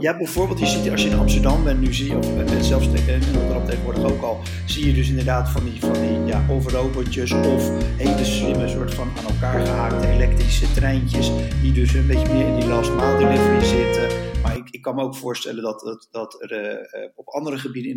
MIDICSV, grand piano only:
0, 0, Header, 1, 2, 480
1, 0, Start_track
1, 0, Tempo, 371058
1, 484, Time_signature, 4, 2, 24, 8
1, 18836, End_track
2, 0, Start_track
2, 0, Title_t, "Grand piano"
2, 0, Program_c, 0, 0
2, 787, Note_on_c, 0, 56, 47
2, 798, Note_on_c, 0, 61, 42
2, 798, Note_on_c, 0, 67, 42
2, 803, Note_on_c, 0, 72, 45
2, 808, Note_on_c, 0, 77, 50
2, 1242, Note_off_c, 0, 56, 0
2, 1247, Note_off_c, 0, 61, 0
2, 1248, Note_off_c, 0, 67, 0
2, 1250, Note_off_c, 0, 72, 0
2, 1253, Note_off_c, 0, 77, 0
2, 1263, Note_on_c, 0, 51, 45
2, 1267, Note_on_c, 0, 56, 40
2, 1278, Note_on_c, 0, 61, 40
2, 1281, Note_on_c, 0, 67, 45
2, 1287, Note_on_c, 0, 72, 46
2, 1885, Note_off_c, 0, 51, 0
2, 1887, Note_off_c, 0, 56, 0
2, 1892, Note_off_c, 0, 61, 0
2, 1894, Note_off_c, 0, 67, 0
2, 1897, Note_off_c, 0, 72, 0
2, 2712, Note_on_c, 0, 53, 45
2, 2722, Note_on_c, 0, 58, 44
2, 2726, Note_on_c, 0, 63, 41
2, 2727, Note_on_c, 0, 68, 37
2, 2734, Note_on_c, 0, 73, 49
2, 3166, Note_off_c, 0, 53, 0
2, 3171, Note_off_c, 0, 58, 0
2, 3173, Note_off_c, 0, 63, 0
2, 3174, Note_off_c, 0, 68, 0
2, 3177, Note_off_c, 0, 73, 0
2, 3199, Note_on_c, 0, 53, 52
2, 3204, Note_on_c, 0, 58, 46
2, 3214, Note_on_c, 0, 63, 42
2, 3215, Note_on_c, 0, 68, 43
2, 3220, Note_on_c, 0, 73, 50
2, 3814, Note_off_c, 0, 53, 0
2, 3817, Note_off_c, 0, 58, 0
2, 3822, Note_off_c, 0, 63, 0
2, 3822, Note_off_c, 0, 68, 0
2, 3825, Note_off_c, 0, 73, 0
2, 4316, Note_on_c, 0, 55, 43
2, 4318, Note_on_c, 0, 60, 38
2, 4327, Note_on_c, 0, 65, 38
2, 4331, Note_on_c, 0, 70, 37
2, 4341, Note_on_c, 0, 75, 50
2, 5055, Note_off_c, 0, 55, 0
2, 5056, Note_off_c, 0, 60, 0
2, 5061, Note_off_c, 0, 65, 0
2, 5063, Note_off_c, 0, 70, 0
2, 5068, Note_off_c, 0, 75, 0
2, 5109, Note_on_c, 0, 53, 48
2, 5118, Note_on_c, 0, 58, 40
2, 5119, Note_on_c, 0, 63, 41
2, 5127, Note_on_c, 0, 68, 39
2, 5132, Note_on_c, 0, 73, 49
2, 5266, Note_off_c, 0, 53, 0
2, 5271, Note_off_c, 0, 58, 0
2, 5271, Note_off_c, 0, 63, 0
2, 5275, Note_off_c, 0, 68, 0
2, 5278, Note_off_c, 0, 73, 0
2, 7534, Note_on_c, 0, 53, 56
2, 7535, Note_on_c, 0, 58, 54
2, 7538, Note_on_c, 0, 63, 50
2, 7544, Note_on_c, 0, 68, 54
2, 7548, Note_on_c, 0, 73, 63
2, 8144, Note_off_c, 0, 53, 0
2, 8144, Note_off_c, 0, 58, 0
2, 8146, Note_off_c, 0, 63, 0
2, 8149, Note_off_c, 0, 68, 0
2, 8151, Note_off_c, 0, 73, 0
2, 9450, Note_on_c, 0, 53, 64
2, 9450, Note_on_c, 0, 58, 54
2, 9462, Note_on_c, 0, 63, 59
2, 9465, Note_on_c, 0, 68, 62
2, 9470, Note_on_c, 0, 73, 72
2, 10062, Note_off_c, 0, 53, 0
2, 10062, Note_off_c, 0, 58, 0
2, 10068, Note_off_c, 0, 63, 0
2, 10070, Note_off_c, 0, 68, 0
2, 10072, Note_off_c, 0, 73, 0
2, 10413, Note_on_c, 0, 56, 49
2, 10421, Note_on_c, 0, 61, 44
2, 10421, Note_on_c, 0, 67, 47
2, 10427, Note_on_c, 0, 72, 48
2, 10430, Note_on_c, 0, 77, 55
2, 10860, Note_off_c, 0, 56, 0
2, 10863, Note_off_c, 0, 67, 0
2, 10864, Note_off_c, 0, 61, 0
2, 10867, Note_off_c, 0, 72, 0
2, 10868, Note_off_c, 0, 77, 0
2, 10892, Note_on_c, 0, 55, 46
2, 10899, Note_on_c, 0, 60, 44
2, 10903, Note_on_c, 0, 65, 46
2, 10908, Note_on_c, 0, 70, 42
2, 10912, Note_on_c, 0, 75, 54
2, 11503, Note_off_c, 0, 55, 0
2, 11506, Note_off_c, 0, 60, 0
2, 11509, Note_off_c, 0, 65, 0
2, 11511, Note_off_c, 0, 70, 0
2, 11513, Note_off_c, 0, 75, 0
2, 12331, Note_on_c, 0, 55, 54
2, 12335, Note_on_c, 0, 60, 45
2, 12338, Note_on_c, 0, 65, 51
2, 12343, Note_on_c, 0, 70, 53
2, 12348, Note_on_c, 0, 75, 58
2, 12778, Note_off_c, 0, 55, 0
2, 12781, Note_off_c, 0, 60, 0
2, 12782, Note_off_c, 0, 65, 0
2, 12784, Note_off_c, 0, 70, 0
2, 12787, Note_off_c, 0, 75, 0
2, 12801, Note_on_c, 0, 55, 50
2, 12805, Note_on_c, 0, 60, 42
2, 12810, Note_on_c, 0, 65, 44
2, 12820, Note_on_c, 0, 70, 46
2, 12823, Note_on_c, 0, 75, 57
2, 13417, Note_off_c, 0, 55, 0
2, 13419, Note_off_c, 0, 60, 0
2, 13422, Note_off_c, 0, 65, 0
2, 13427, Note_off_c, 0, 70, 0
2, 13428, Note_off_c, 0, 75, 0
2, 14400, Note_on_c, 0, 53, 42
2, 14406, Note_on_c, 0, 58, 41
2, 14410, Note_on_c, 0, 63, 40
2, 14412, Note_on_c, 0, 68, 39
2, 14417, Note_on_c, 0, 73, 50
2, 14689, Note_off_c, 0, 53, 0
2, 14692, Note_off_c, 0, 58, 0
2, 14694, Note_off_c, 0, 63, 0
2, 14696, Note_off_c, 0, 68, 0
2, 14698, Note_off_c, 0, 73, 0
2, 17107, Note_on_c, 0, 56, 66
2, 17112, Note_on_c, 0, 61, 59
2, 17118, Note_on_c, 0, 67, 59
2, 17123, Note_on_c, 0, 72, 57
2, 17124, Note_on_c, 0, 77, 78
2, 17727, Note_off_c, 0, 56, 0
2, 17729, Note_off_c, 0, 61, 0
2, 17732, Note_off_c, 0, 67, 0
2, 17734, Note_off_c, 0, 72, 0
2, 17735, Note_off_c, 0, 77, 0
2, 18836, End_track
0, 0, End_of_file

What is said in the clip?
Ja, bijvoorbeeld, je ziet als je in Amsterdam bent nu, zie of uh, zelfs in Rotterdam tegenwoordig ook al, zie je dus inderdaad van die, van die ja, of robotjes of hele slimme soort van aan elkaar gehaakte elektrische treintjes, die dus een beetje meer in die last mile delivery zitten. Maar ik, ik kan me ook voorstellen dat, dat, dat er op andere gebieden in